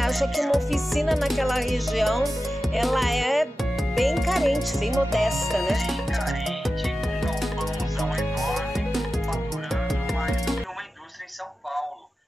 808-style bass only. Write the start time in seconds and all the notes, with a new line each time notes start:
Already playing: A#1
0.54 G#1
0.73 G#1
0.92 G#1
1.11 G#1
1.68 G#1
2.64 G#1
3.02 G#1
3.59 A#1
3.79 A#1
3.98 A#1
4.17 A#1
4.74 A#1
5.70 A#1
6.08 A#1
6.65 G#1
6.84 G#1
7.03 G#1
7.23 G#1
7.80 G#1
8.75 G#1
9.14 G#1
9.33 A#1
9.43 G#1
9.71 A#1
9.90 A#1
10.09 A#1
10.28 A#1